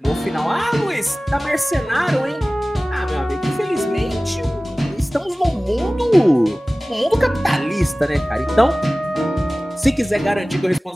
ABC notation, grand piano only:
X:1
M:4/4
L:1/8
Q:"Swing 16ths" 1/4=89
K:D#m
V:1 name="Grand piano"
[CDEF] z6 z | z3 [=G,A,=EF] [F,A,E=G] z3 | z [D,B,CA] z3 [D,B,CA]3 | z [E,CDB] z [=E,^E,CDA] z2 [E,CDA]2 |]